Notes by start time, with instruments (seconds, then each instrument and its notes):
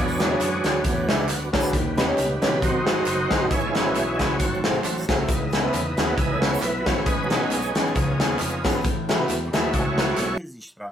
Already playing: fingered electric bass E2, tonewheel organ D3 F#3 G#3 C#4 D4 G#4 B4, upright piano E3
0.20 upright piano D4 F#4 G#4 C#5, snare, closed hi-hat, tambourine
0.31 upright piano D4 F#4 G#4 C#5
0.40 fingered electric bass F#2, tonewheel organ B3 D4 F#4, clap, closed hi-hat, tambourine
0.64 fingered electric bass D2, tonewheel organ D3 F#3 G#3 C#4, upright piano D4 F#4 G#4 C#5, snare, closed hi-hat, tambourine
0.84 fingered electric bass E2, kick, closed hi-hat, tambourine
1.08 fingered electric bass C#2, upright piano D4 F#4 G#4 E5, snare, closed hi-hat, tambourine
1.29 fingered electric bass D2, clap, closed hi-hat, tambourine
1.53 fingered electric bass D2, upright piano D4 F#4 G#4 C#5, kick, snare, closed hi-hat, tambourine
1.63 upright piano D4 F#4 G#4 B4
1.72 fingered electric bass D#2, tonewheel organ C#3 G3 B3, upright piano D#3, kick, closed hi-hat, tambourine
1.97 upright piano C#4 D#4 G4 B4, snare, closed hi-hat, tambourine
2.07 upright piano C#4 D#4 G4 C#5
2.18 fingered electric bass C#2, clap, closed hi-hat, tambourine
2.42 fingered electric bass A1, upright piano C#4 D#4 G4 C#5, tonewheel organ B4, snare, closed hi-hat, tambourine
2.61 fingered electric bass G#1, upright piano G#2, tonewheel organ D#3 F#3 C4 D#4 F#4 C5, kick, closed hi-hat, tambourine
2.86 upright piano C4 D#4 F#4 G#4, snare, closed hi-hat, tambourine
3.06 fingered electric bass F#1, clap, closed hi-hat, tambourine
3.30 fingered electric bass G1, upright piano C4 D#4 F#4 G#4, kick, snare, closed hi-hat, tambourine
3.41 upright piano C4 D#4 F#4 G#4
3.50 fingered electric bass G#1, upright piano G#2, tonewheel organ E3 G#3 C#4 E4 G#4 C#5, kick, closed hi-hat, tambourine
3.68 tonewheel organ F4
3.75 upright piano G#3 C#4 E4 G#4, tonewheel organ C#4 F#4, snare, closed hi-hat, tambourine
3.85 upright piano G#3 C#4 E4 B4
3.95 fingered electric bass B1, clap, closed hi-hat, tambourine
4.19 fingered electric bass C#2, upright piano G#3 C#4 E4 B4, kick, snare, closed hi-hat, tambourine
4.39 fingered electric bass G#1, upright piano G#2, tonewheel organ F#3 A3 C4, kick, closed hi-hat, tambourine
4.64 upright piano A3 C4 F#4 G#4, snare, closed hi-hat, tambourine
4.84 fingered electric bass A1, clap, closed hi-hat, tambourine
5.08 fingered electric bass C#2, upright piano A3 C4 F#4 G#4, kick, snare, closed hi-hat, tambourine
5.19 upright piano A3 C4 F#4 A4
5.27 fingered electric bass C#2, upright piano C#3, tonewheel organ E3 B3 D#4, kick, closed hi-hat, tambourine
5.53 upright piano B3 C#4 E4 G#4, snare, closed hi-hat, tambourine
5.63 upright piano B3 C#4 E4 B4
5.73 fingered electric bass E2, clap, closed hi-hat, tambourine
5.97 fingered electric bass D#2, upright piano B3 C#4 E4 G#4, tonewheel organ F#4, snare, closed hi-hat, tambourine
6.16 fingered electric bass C#2, tonewheel organ E3 B3 D#4 E4 G#4, kick, closed hi-hat, tambourine
6.41 upright piano B3 C#4 E4 G#4, tonewheel organ C#5, snare, closed hi-hat, tambourine
6.62 fingered electric bass B1, tonewheel organ B4, clap, closed hi-hat, tambourine
6.86 fingered electric bass G#1, upright piano B3 C#4 E4 F#4, tonewheel organ C#5, kick, snare, closed hi-hat, tambourine
6.97 upright piano B3 C#4 E4 G#4
7.05 fingered electric bass A1, upright piano A2, tonewheel organ G#3 B3 C#4 D#4 G#4 B4, kick, closed hi-hat, tambourine
7.30 upright piano B3 C#4 D#4 G#4, snare, closed hi-hat, tambourine
7.41 upright piano B3 C#4 D#4 G#4
7.51 fingered electric bass B1, tonewheel organ B3 C#4 G#4, clap, closed hi-hat, tambourine
7.75 fingered electric bass A1, upright piano B3 C#4 D#4 G#4, snare, closed hi-hat, tambourine
7.95 fingered electric bass C#2, upright piano C#3, tonewheel organ F3 B3 D#4, kick, closed hi-hat, tambourine
8.20 fingered electric bass D#2, upright piano B3 C#4 F4 G#4, snare, closed hi-hat, tambourine
8.39 fingered electric bass F2, clap, closed hi-hat, tambourine
8.64 fingered electric bass G#1, upright piano B3 C#4 F4 G#4, kick, snare, closed hi-hat, tambourine
8.75 upright piano B3 C#4 F4 B4
8.84 fingered electric bass A1, upright piano A2, kick, closed hi-hat, tambourine
9.09 upright piano A3 E4 F#4 G#4, snare, closed hi-hat, tambourine
9.19 upright piano A3 E4 F#4 B4
9.29 fingered electric bass E2, clap, closed hi-hat, tambourine
9.53 fingered electric bass D#2, tonewheel organ G#3 A3 E4 B4, upright piano A3 E4 F#4 G#4, snare, closed hi-hat, tambourine
9.73 fingered electric bass C#2, tonewheel organ E4 F#4 C#5, kick, closed hi-hat, tambourine
9.98 upright piano A3 E4 F#4 B4, snare, closed hi-hat, tambourine
10.17 fingered electric bass B1, clap, closed hi-hat, tambourine